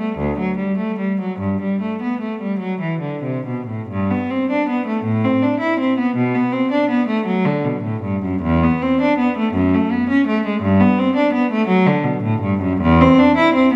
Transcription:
cello
0.00 A3
0.18 D2
0.39 F#3
0.57 G3
0.78 A3
0.99 G3
1.21 F#3
1.39 G2
1.62 G3
1.81 A3
2.02 B3
2.21 A3
2.41 G3
2.59 F#3
2.81 E3
3.01 D3
3.23 C3
3.47 B2
3.68 A2
3.89 G2
4.11 B3
4.30 C4
4.51 D4
4.69 B3
4.86 A3
5.04 A2
5.25 C4
5.42 D4
5.60 E4
5.80 C4
5.99 B3
6.17 B2
6.34 B3
6.52 C4
6.72 D4
6.90 B3
7.08 A3
7.26 F#3
7.45 D3
7.64 B2
7.83 A2
8.03 G2
8.23 F#2
8.42 E2
8.63 B3
8.82 C4
9.01 D4
9.18 B3
9.37 A3
9.54 F#2
9.74 A3
9.92 B3
10.09 C#4
10.27 A3
10.46 G#3
10.62 G2
10.80 B3
10.99 C4
11.16 D4
11.34 B3
11.52 A3
11.68 F#3
11.87 D3
12.04 B2
12.23 A2
12.42 G2
12.61 F#2
12.81 E2
13.01 C4
13.19 D4
13.37 E4
13.54 C4

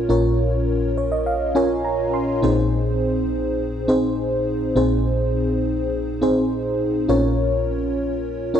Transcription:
fm electric piano
Already playing: C#4 F4 A#4 C#5
0.09 A#1 A#2 C#4 F4 A#4 C#5
0.98 C#5
1.12 D#5
1.26 F5
1.55 C#4 F4 A#4 C#5 G#5
1.84 A#5
2.14 C6
2.42 A#1 A#2 C4 D#4 G#4 C5
3.88 C4 D#4 G#4 C5
4.76 A#1 A#2 C4 D#4 G#4 C5
6.22 C4 D#4 G#4 C5
7.09 A#1 A#2 C#4 F4 A#4 C#5
8.54 C#4 F4 A#4 C#5

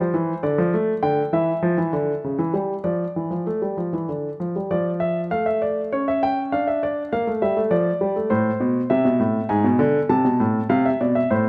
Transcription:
grand piano
Already playing: C5
0.00 F3
0.14 E3
0.43 D3 D5
0.58 F3
0.74 A3
1.03 D3 G5
1.33 E3 E5
1.63 F3
1.78 E3
1.93 D3
2.24 C#3
2.39 E3
2.54 G3
2.84 F3 D5
3.16 E3
3.31 F3
3.47 A3
3.62 G3
3.77 F3
3.93 E3
4.09 D3
4.40 F3
4.56 G3
4.71 F3 D5
5.00 E5
5.31 A3 F5
5.46 E5
5.62 D5
5.93 C#4 C#5
6.08 E5
6.23 G5
6.52 D4 F5
6.67 E5
6.83 D5
7.13 A#3 F5
7.27 A3
7.42 G3 E5
7.57 A3
7.71 F3 D5
8.01 G3
8.16 A3
8.30 A2 C5
8.60 B2
8.90 C3 E5
9.05 B2
9.19 A2
9.49 G#2 G#5
9.64 B2
9.79 D3
10.09 C3 A5
10.25 B2
10.40 A2
10.70 C3 F5
10.85 E5
11.01 B2 D5
11.15 E5
11.30 A2 C5

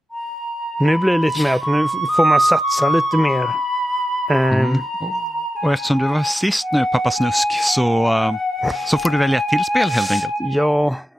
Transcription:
flute
0.11 A#5
0.88 B5
1.61 C#6
2.09 D#6
2.62 C#6
3.13 B5
4.49 A#5
5.56 G#5
6.62 F#5
7.15 G#5
7.68 F#5
8.76 G#5

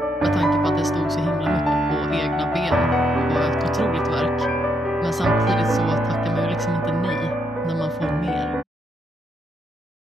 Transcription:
grand piano
Already playing: B1 D4 A4 C#5 D5 E5 D6 A6 C#7
0.02 D5
0.21 G1 G2 D5
0.43 D4 B5
0.64 F#4
0.84 D4 D5
1.05 E5
1.26 D4 D5
1.46 D2 E5
1.66 D4 A5
1.89 F#4
2.10 D4 E5
2.33 F#5
2.52 D4 E5
2.71 E1 E2 D5
2.92 B3 F#5
3.14 C#4 G4
3.36 B3 D5
3.56 E5
3.78 B3 D5
3.98 G4
4.20 B3 D5
4.41 C#5 B5 G6
4.48 D7
4.64 D5
4.85 G4
5.03 D5
5.24 A1 A2 D5
5.47 B3 G5
5.69 C#4 B4
5.91 B3 D5
6.13 E5
6.36 B3 D5
6.58 B4
6.83 B3 D5
7.05 C#5 B5 A6
7.12 D7
7.31 D5
7.56 B4
7.79 D5
8.02 D2 D5
8.27 B3 F#5
8.53 C#4 B4

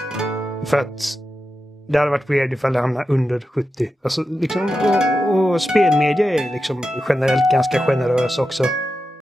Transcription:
guzheng
Already playing: A2 A4 B4 C#5
0.11 A2 B4
0.19 A4
4.50 B4
4.68 F#3 A3
4.74 B3
4.80 C#4 E4
4.87 F#4
4.92 A4 B4
5.01 C#5
5.69 F#5
5.92 E5
6.38 A5
6.83 E5
7.28 F#5
7.72 E3 E5
8.18 E5
8.63 C#5

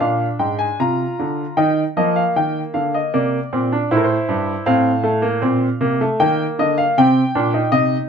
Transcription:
grand piano
0.00 A#2 D4 F5
0.39 G#2 G5
0.59 G#5
0.80 C3 F4 A#5
1.19 D3
1.57 D#3 D#4 G5
1.97 F3 A#3 D#5
2.16 F5
2.36 D#3 G5
2.74 D3 F5
2.94 D#5
3.14 C3 A#3 D5
3.53 A#2 C4
3.72 D4
3.91 A2 E4 C5
3.97 A#4
4.04 C5
4.29 G2
4.66 A2 C4 F5
5.04 A3
5.22 A#3
5.42 A#2 C4
5.81 C3 A#3
6.01 A3
6.20 D#3 A#3 G5
6.59 D3 D#5
6.78 F5
6.98 C3 C4 G5
7.35 A#2 D4
7.54 D#4
7.72 C3 D#5

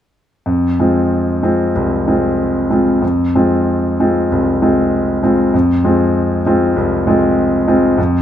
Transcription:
grand piano
0.46 F2
0.80 G#3 C4 F4
1.43 G#3 C4 F4
1.75 C2
2.08 G#3 C4 F4
2.70 G#3 C4 F4
3.02 F2
3.36 G#3 C4 F4
4.00 G#3 C4 F4
4.32 C2
4.62 G#3 C4 F4
5.23 G#3 C4 F4
5.54 F2
5.84 G#3 C4 F4
6.46 G#3 C4 F4
6.76 C2
7.07 G#3 C4 F4
7.68 G#3 C4 F4
7.98 F2

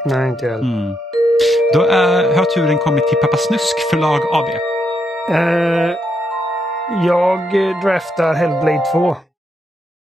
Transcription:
vibraphone
Already playing: D5
1.13 A#4
1.41 D5
1.59 D5
1.69 E5
4.36 E5
5.74 F5
6.02 A5
6.31 C6
8.05 D5
8.33 F5
8.51 C5
8.61 G5

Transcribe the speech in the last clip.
Nej, inte jag mm. Då är, har turen kommit till Pappa Snusk förlag AB. Uh, jag draftar Hellblade 2.